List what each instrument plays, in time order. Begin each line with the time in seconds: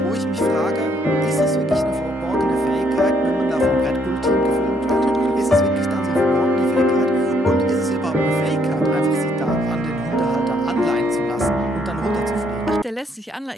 Already playing: grand piano G2 C5, cello C4
0.38 cello A#3, grand piano C4 D#4 G4 A#4
0.72 cello D#4
1.04 grand piano D#3 C4 G4, cello D4
1.38 cello C4, grand piano D5
1.69 grand piano C2 D#5, cello C4
2.33 grand piano A#3 D#4 G4
2.97 grand piano A#3 D#4 G4 D5
3.61 grand piano C2 C5
4.24 grand piano A#3 D#4 G4 A#4
4.88 grand piano A#3 D#4 G4
5.51 grand piano G2 D5, cello C4
6.15 grand piano C4 F4 G4
6.76 grand piano C4 F4 G4 C5
7.45 grand piano G2 A#4
8.13 grand piano D#3 C4 G4, cello D4
8.48 cello C4
8.81 grand piano D#3 C4 G4, cello D#4
9.14 cello D4
9.47 grand piano A#1, cello A#3
10.11 grand piano A#3, cello C4
10.76 cello A#3, grand piano D4 F4
11.39 grand piano C2, cello G#3
12.03 grand piano G#3, cello A#3
12.34 cello G#3
12.67 grand piano D#4 G#4